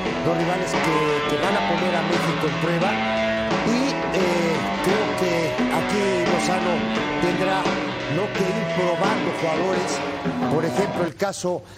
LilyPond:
<<
  \new Staff \with { instrumentName = "Distorted electric guitar" } { \clef bass \time 4/4 \key e \minor \tempo 4 = 87 e,4 d4 g,4 e,4 | a,4 e,4 g,4 b,4 | b,4 a,4 d4 b,4 | e4 b,8 cis4. b,4 | }
  \new Staff \with { instrumentName = "Fingered electric bass" } { \clef bass \time 4/4 \key e \minor e,,4 d,4 g,,4 e,,4 | a,,4 e,,4 g,,4 b,,4 | b,,4 a,,4 d,4 b,,4 | e,4 b,,8 cis,4. b,,4 | }
  \new DrumStaff \with { instrumentName = "Drums" } \drummode { \time 4/4 <bd cymr>8 cymr8 <cymr sn>8 cymr16 bd16 <bd cymr>8 <bd cymr>16 sn16 <cymr sn>8 cymr8 | <bd cymr>8 cymr8 <cymr sn>8 cymr16 bd16 <bd cymr>8 <bd cymr>16 sn16 <cymr sn>8 cymr8 | <bd cymr>16 sn16 cymr8 <cymr sn>8 cymr16 bd16 <bd cymr>8 <bd cymr>8 <cymr sn>8 cymr8 | <bd cymr>8 cymr8 <cymr sn>8 cymr16 bd16 <bd sn>16 sn8 tommh16 toml8 tomfh16 tomfh16 | }
>>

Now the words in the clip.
dos rivales que, que, van a poner a México en prueba. Y eh, creo que aquí Lozano tendrá no que ir probando jugadores. Por ejemplo, el caso